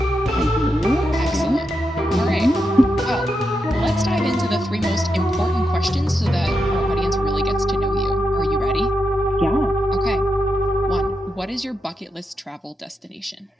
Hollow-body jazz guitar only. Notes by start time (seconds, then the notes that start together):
0.26 D3 F#3 C4 F4
0.83 E3 A#3 D#4
1.97 E3 A#3 D#4
4.18 G3 B3 F4 A#4
6.26 G3 B3 F4 A#4
6.43 G3
6.48 B3
6.52 F4 A#4